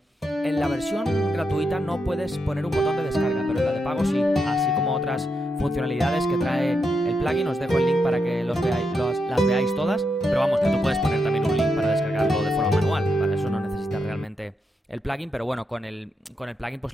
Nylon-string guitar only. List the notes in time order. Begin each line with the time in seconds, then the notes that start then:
1.05 G2
1.50 D3
1.91 B3
2.31 D3
2.72 C3
3.14 G3
3.56 C3
3.98 G3
4.36 D3
4.76 A3
5.18 E4
5.60 A3
6.00 F3
6.42 C4
6.83 F3
7.27 C4
7.69 F3
8.11 D4
8.53 F3
8.97 D4
9.38 G3
9.80 G3
10.21 G3
10.61 G3
11.03 D3
11.43 A3
11.82 D3
12.24 A3
12.64 G2
13.06 D3
13.47 G3
13.91 D3